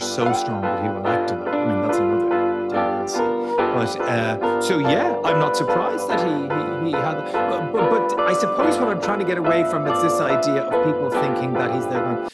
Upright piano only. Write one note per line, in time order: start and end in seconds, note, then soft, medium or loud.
0.00 0.11 F4 medium
0.00 0.11 A4 soft
0.00 0.12 B4 medium
0.21 0.53 F4 soft
0.21 0.53 A4 soft
0.21 0.53 B4 medium
0.62 0.95 F4 medium
0.62 0.95 A4 soft
0.62 0.95 B4 medium
1.04 1.37 F4 soft
1.04 1.37 A4 soft
1.04 1.37 B4 medium
1.46 1.79 F4 medium
1.46 1.79 A4 soft
1.46 1.79 B4 medium
1.89 2.21 F4 medium
1.89 2.21 A4 soft
1.89 2.21 B4 medium
2.31 2.63 F4 medium
2.31 2.63 A4 soft
2.31 2.63 B4 medium
2.72 3.05 F4 soft
2.72 3.05 A4 soft
2.72 3.05 D5 medium
3.14 3.47 B3 medium
3.14 3.46 F4 medium
3.14 3.47 A5 soft
3.58 3.89 F4 medium
3.58 3.90 A4 medium
3.58 3.90 B4 medium
3.99 4.31 F4 medium
3.99 4.31 A4 medium
3.99 4.32 B4 medium
4.41 4.74 B3 medium
4.41 4.73 F4 medium
4.41 4.74 A5 soft
4.85 5.16 F4 medium
4.85 5.16 D5 medium
4.85 5.16 A5 soft
5.25 5.57 F4 medium
5.25 5.58 A4 soft
5.25 5.58 D5 medium
5.68 5.99 F4 medium
5.68 5.99 A4 soft
5.68 6.00 B4 medium
6.09 6.41 F4 medium
6.09 6.41 A4 soft
6.09 6.41 B4 medium
6.50 6.82 F4 medium
6.50 6.83 A4 medium
6.50 6.82 B4 medium
6.93 7.25 F4 medium
6.93 7.25 A4 medium
6.93 7.25 B4 medium
7.34 7.66 F4 medium
7.34 7.66 A4 medium
7.34 7.66 B4 medium
7.76 8.08 F4 soft
7.76 8.09 A4 soft
7.76 8.09 D5 medium
8.17 8.50 F4 medium
8.17 8.50 A4 soft
8.17 8.50 B4 medium
8.59 8.92 F4 medium
8.59 8.92 A4 medium
8.59 8.92 B4 medium
9.03 9.35 F4 medium
9.03 9.34 A4 soft
9.03 9.35 B4 medium
9.44 9.76 F4 medium
9.44 9.76 A4 soft
9.44 9.76 B4 medium
9.85 10.18 F4 medium
9.85 10.18 A4 soft
9.85 10.18 D5 medium
10.28 10.60 F4 medium
10.28 10.61 A4 soft
10.28 10.61 B4 medium
10.70 11.02 F4 soft
10.70 11.03 A4 soft
10.70 11.03 B4 medium
11.12 11.44 F4 soft
11.12 11.44 A4 soft
11.12 11.44 B4 medium
11.55 11.86 F4 soft
11.55 11.86 A4 soft
11.55 11.87 B4 soft
11.95 12.27 F4 medium
11.95 12.28 A4 soft
11.95 12.27 B4 medium